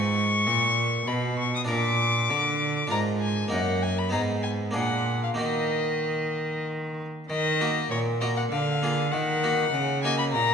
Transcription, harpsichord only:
Already playing: G#2 D#4 F4 B4
0.47 A#2
1.07 B2
1.65 D4 F4 A#4
1.69 A#2
2.30 D3
2.87 D4 F4 A#4
2.92 G#2
3.48 A#3 D#4 A#4
3.53 F#2
4.09 B3 D#4 G#4
4.14 G#2
4.71 A#3 D4 G#4
4.75 A#2
5.34 A#3 D#4 F#4
5.39 D#3
7.30 D#3
7.61 A#3 F#4 A#4
7.91 A#2
8.21 A#3 F#4 A#4
8.52 D3
8.83 A#3 F4 G#4
9.13 D#3
9.44 A#3 D#4 F#4
9.74 C#3
10.04 A#3 D#4 F#4
10.35 A#2

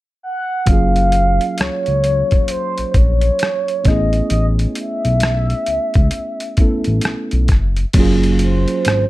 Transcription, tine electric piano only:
0.66 F#3 A#3 C#4
0.71 F4 G#4
3.84 A3 B3 C#4
3.89 E4 G#4
6.58 A3 B3 C#4 E4 A4
7.94 F#3 A#3 C#4
7.98 F4 G#4

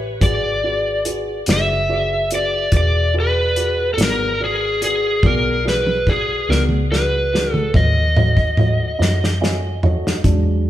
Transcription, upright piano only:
Already playing: G4 B4 C#5 E5
0.21 F#4 G#4 B4 D5
0.64 F#4 G#4 B4 D5
1.05 F#4 G#4 B4 D5
1.48 F#4 G#4 B4 D5
1.89 F#4 G#4 B4 D5
2.32 F#4 G#4 B4 D5
2.72 F#4 G#4 B4 D5
3.14 F#4 G#4 B4 D5
3.56 F#4 G#4 B4 D5
3.97 B3 F#4 G#4 D5
4.40 F#4 G#4 B4 D5
4.82 F#4 G#4 B4 D5
5.23 B3 F#4 G#4 D5
5.65 F#4 G#4 B4 D5
6.08 F#4 G#4 B4 D5
6.49 B3 F#4 G#4 D5
6.91 F#4 G#4 B4 D5
7.33 F#4 G#4 B4 D5
7.75 F#4 A4 C#5 D#5
8.16 F#4 A4 C#5 D#5
8.59 F#4 A4 C#5 D#5
8.99 F#4 A4 C#5 D#5
9.41 F#4 A4 C#5 D#5 G#5
9.83 F#4 A4 C#5 D#5
10.24 F#3 G#3 D4

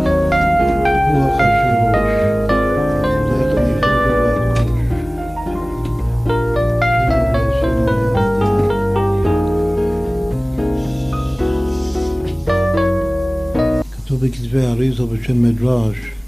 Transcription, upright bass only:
0.05 D#2
0.60 C#2
1.41 G#1
1.68 G#1
2.22 G#1
2.75 D2
3.56 C2
3.83 A#1
4.36 A#1
4.90 D#2
5.72 A#1
5.99 A#1
6.54 A#1
7.07 C2
7.87 G2
8.15 G2
8.69 G2
9.22 F2
10.04 C2
10.31 C2
10.84 C2
11.38 C#2
12.20 E2
12.46 F#2
13.01 D2
13.55 B1

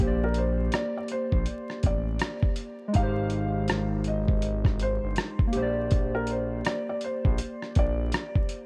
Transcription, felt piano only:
0.24 A#4
0.38 C5
0.75 D5
0.97 D5
1.12 C5
1.86 D5
2.96 F5
4.08 D#5
4.83 C5
6.15 A#4
6.31 C5
6.66 D5
6.89 D5
7.04 C5
7.79 D5

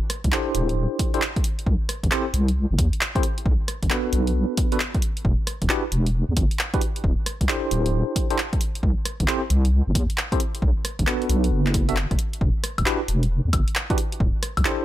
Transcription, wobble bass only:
0.24 C2
0.55 D1
1.67 C2
2.03 A1
2.34 C2
2.71 G1
2.78 E2
3.46 B1
3.83 A1
4.13 B1
5.25 E1
5.62 D1
5.92 E1
6.29 E2
6.37 G1
7.04 D1
7.41 C2
7.71 D1
8.83 C2
9.20 A1
9.50 C2
9.87 G1
9.95 E2
10.62 B1
10.99 A1
11.29 B1
11.52 F#1
12.11 F#1
12.41 E1
12.78 D1
13.08 E1
13.45 E2
13.53 G1
14.20 D1
14.57 C2

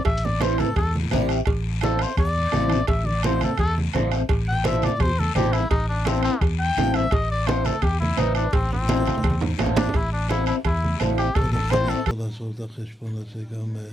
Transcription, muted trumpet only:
0.06 E5
0.25 D5
0.42 C5
0.59 A4
0.77 A4
1.84 A4
2.02 C5
2.18 D5
2.89 E5
3.06 D5
3.25 C5
3.44 A4
3.60 A4
4.48 G5
4.67 E5
4.84 D5
5.02 C5
5.19 A4
5.36 G4
5.52 E4
5.70 D#4
5.89 D4
6.06 C4
6.24 C4
6.59 G5
6.95 E5
7.13 D#5
7.31 D5
7.47 C5
7.65 A4
7.83 G4
8.00 E4
8.19 D#4
8.36 D4
8.53 C4
8.73 C4
9.77 D4
9.96 E4
10.13 D4
10.30 E4
10.47 E4
10.66 E4
11.18 G4
11.35 A4
11.53 A4
11.71 C5
11.89 A4
12.07 A4

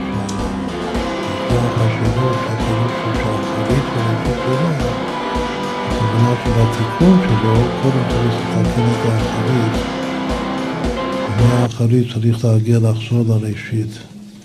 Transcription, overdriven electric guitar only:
Already playing: C3 G3 C4
0.68 F3 C4 F4
0.94 C3 E3 G3 C4 E4
0.98 C5
1.49 C3 E3 G3 C4 E4
1.54 C5
1.77 G3 C4 E4
1.82 C5
1.92 muted overdriven electric guitar stroke
2.17 C4 E4 C5
2.22 G3
2.31 G3 C4 E4
2.35 C5
2.46 muted overdriven electric guitar stroke
2.58 C3 E3 G3 C4 E4
2.63 C5
2.86 G3 C4 E4
2.91 C5
2.99 G3 C4 E4 C5
3.13 C3 E3 G3 C4
3.17 E4 C5
3.68 C3 E3 G3 C4 E4
3.73 C5
3.97 G3 C4 E4
4.02 C5
4.11 muted overdriven electric guitar stroke
4.38 C4 E4 C5
4.43 G3
4.53 G3 C4 E4
4.57 C5
4.67 muted overdriven electric guitar stroke
4.81 C3 E3 G3 C4 E4
4.85 C5
5.07 G3 B3 D4
5.12 B4
5.21 B3 B4
5.26 D4
5.34 G3 B3 D4
5.38 B4
5.89 G3 B3 D4
5.93 B4
6.17 G3 B3 D4
6.21 B4
6.32 muted overdriven electric guitar stroke
6.58 B3 B4
6.62 D4
6.72 G3 B3 D4
6.76 B4
6.87 muted overdriven electric guitar stroke
6.99 G3 B3 D4
7.04 B4
7.27 G3 B3 D4
7.32 B4
7.41 B3 B4
7.45 D4
7.55 F3 A3 C4 F4
7.59 A4
8.09 F3 A3 C4 F4
8.14 A4
8.38 A3 C4 F4
8.42 A4
8.52 muted overdriven electric guitar stroke
8.78 F4 A4
8.83 C4
8.91 A3 C4 F4
8.96 A4
9.07 muted overdriven electric guitar stroke
9.18 F3 A3 C4 F4
9.23 A4
9.46 A3 C4 F4
9.50 A4
9.59 F4 A4
9.64 C4
9.73 C3 E3 G3 C4
9.77 E4 C5
10.29 C3 E3 G3 C4 E4
10.33 C5
10.57 G3 C4 E4
10.61 C5
10.72 muted overdriven electric guitar stroke
10.97 C4 E4 C5
11.02 G3
11.11 G3 C4 E4
11.16 C5
11.26 muted overdriven electric guitar stroke
11.39 C3 E3 G3 C4 E4
11.43 C5

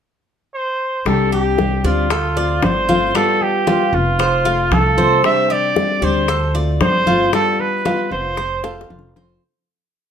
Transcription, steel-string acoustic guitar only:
1.06 C3 G3 C4 D4 G4
1.58 G3 C4 D4 G4
1.84 G3 C4 D4 G4
2.10 muted steel-string acoustic guitar stroke
2.37 A3 C4 F4
2.89 A3 C4 F4
3.15 G3 B3 F4
3.67 G3 B3 F4
3.93 B3 F4
4.19 muted steel-string acoustic guitar stroke
4.45 A3 C4 F4
4.97 F3 A3 C4 F4
5.23 C3 G3 C4 D4 G4
5.76 G3 C4 D4 G4
6.02 G3 C4 D4 G4
6.28 muted steel-string acoustic guitar stroke
6.54 A3 C4 F4
7.06 A3 C4 F4
7.33 G3 B3 F4
7.85 G3 B3 F4
8.11 B3 F4
8.38 muted steel-string acoustic guitar stroke
8.64 A3 C4 F4
9.16 F3 A3 C4 F4

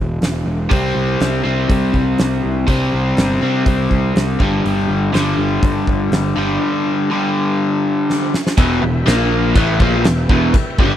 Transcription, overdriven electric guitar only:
0.70 C3 G3 C4
1.43 C3 G3 C4
2.67 C3 G3 C4
3.41 C3 G3 C4
4.39 G2 D3 G3
5.13 G2 D3 G3
6.36 G2 D3 G3
7.10 G2 D3 G3
8.58 E2 B2 E3
8.83 E2 B2
9.06 A#2 F3 A#3
9.55 A2 E3 A3
9.81 A#2 F3 A#3
10.06 E2 B2
10.30 E2 B2 E3
10.56 muted overdriven electric guitar stroke
10.79 G2 D3 G3

